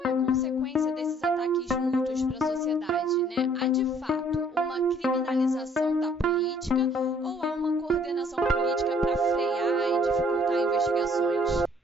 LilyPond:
\new Staff \with { instrumentName = "Synth arpeggio sound" } { \time 7/8 \key f \minor \tempo 4 = 126 c'8 c'4 ees'4 f'4 | c'8 c'4 ees'4 f'4 | c'8 c'4 ees'4 f'4 | c'8 c'4 ees'4 f'4 |
c'8 c'4 ees'4 f'4 | <f' aes' c'' f''>2.~ <f' aes' c'' f''>8~ | <f' aes' c'' f''>2.~ <f' aes' c'' f''>8 | }